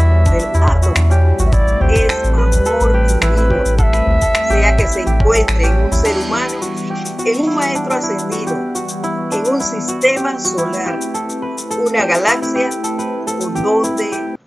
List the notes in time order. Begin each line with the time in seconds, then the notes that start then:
Already playing: E2 B2 E3 G3 D4 E4 F#4 E5 F#5
0.11 tabla na, tabla tin
0.26 D4, kick, shaker
0.39 shaker
0.54 E2 E4, shaker
0.67 kick, tabla na
0.82 F#4, shaker
0.96 E2, finger snap, shaker
1.10 G4, tabla na, shaker
1.24 tabla tin
1.39 A1 F#4, tabla na, tabla ge, shaker
1.46 E5
1.52 A3 C4 E4 D5, kick, shaker
1.68 shaker
1.80 A1 G4 C5, tabla ge
1.96 kick, shaker
2.09 A4, finger snap, shaker
2.24 A1, shaker
2.37 B4, tabla na
2.52 tabla ge, shaker
2.66 A4, shaker
2.80 A1, shaker
2.94 G4
3.09 shaker
3.22 A1 E4 B4, finger snap, shaker
3.37 E4, shaker
3.51 G4, kick, tabla tin
3.65 A1, shaker
3.78 A4 F#5, kick, shaker
3.83 E5
3.93 B4, finger snap, shaker
4.07 A1, tabla ge
4.22 A4, kick, shaker
4.35 finger snap, shaker
4.50 A1 G4, tabla na, shaker
4.63 tabla na, tabla tin
4.79 E4, kick, shaker
4.92 shaker
5.06 A1 G4, shaker
5.20 kick, tabla na
5.35 A4, shaker
5.48 A1, finger snap, shaker
5.63 G4, tabla na, shaker
5.77 tabla tin
5.91 A1 E4, tabla na, tabla ge, shaker
6.05 E3 G3 B3 D4 F#5, crash, shaker
6.21 shaker
6.33 E4
6.49 shaker
6.61 F#4, shaker
6.77 shaker
6.90 G4
7.06 shaker
7.19 F#4, shaker
7.34 shaker
7.47 E4
7.62 shaker
7.75 D4, shaker
7.90 D4, shaker
8.03 E4
8.19 shaker
8.32 F#4, shaker
8.47 G4, shaker
8.75 F#4, shaker
8.89 shaker
9.04 E4, shaker
9.32 D4, shaker
9.45 shaker
9.60 E4, shaker
9.88 F#4, shaker
10.02 shaker
10.16 G4, shaker
10.45 F#4, shaker
10.58 A3 C4 E4 B4, shaker
10.73 shaker
10.86 G4
11.01 shaker
11.14 A4, shaker
11.30 shaker
11.42 B4
11.58 shaker
11.70 A4, shaker
11.86 shaker
11.99 G4
12.15 shaker
12.27 E4, shaker
12.42 E4, shaker
12.56 G4
12.71 shaker
12.84 A4, shaker
12.99 B4, shaker
13.27 A4, shaker
13.41 shaker
13.55 G4, shaker
13.84 E4, shaker
13.98 shaker
14.12 G4, shaker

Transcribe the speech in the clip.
del átomo es amor divino, sea que se encuentre en un ser humano, en un maestro ascendido, en un sistema solar, una galaxia o donde